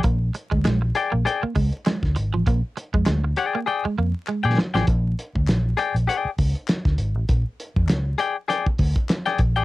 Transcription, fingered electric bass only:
X:1
M:4/4
L:1/16
Q:"Swing 16ths" 1/4=99
K:Bbmix
V:1 name="Fingered electric bass" clef=bass
B,,,2 z D,, B,,,2 z B,,, z2 _D,, z2 =D,, A,,, =A,,, | B,,, z2 F,, D,,2 z4 F,, z2 B,, z =A,,, | B,,,2 z D,, B,,,2 z B,,, z2 _D,, z2 =D,, A,,, =A,,, | B,,, z2 F,, _D,,2 z4 =D,, z3 B,,, =A,,, |]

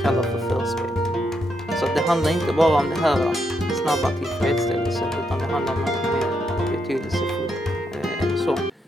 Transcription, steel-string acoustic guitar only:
X:1
M:12/8
L:1/16
Q:3/8=110
K:Fdor
V:1 name="Steel-string acoustic guitar"
F4 z12 z2 d3 c B2 | c2 A2 c2 B2 A2 F2 G3 A B2 c2 d2 e2 | f8- f2 z6 f2 B6 | z6 c4 B4 z2 A2 F4 G2 |]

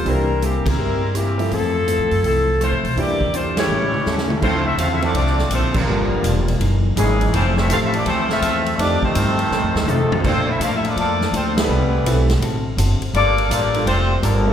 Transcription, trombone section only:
X:1
M:4/4
L:1/8
Q:"Swing" 1/4=165
K:F
V:1 name="Trombone section"
z8 | z8 | z3 [E,G,_D]3 [^C,A,E]2 | [K:Dm] [F,A,C] [A,CE] (3[A,CF] [A,CE] [F,A,D] [F,A,D]2 [F,A,C] [D,F,B,]- |
[D,F,B,]3 z3 [^C,E,^G,]2 | [E,A,C] [A,CE] (3[A,CF] [A,CE] D [E,A,C] [A,CF]3 | D [_E,A,C]4- [E,A,C] [C,E,A,]2 | C E (3[A,DF] E [F,A,D] [F,DA]2 C [E,G,=B,]- |
[E,G,=B,]3 z4 z | [F,B,D]2 [F,B,D]2 C2 [D,F,B,]2 |]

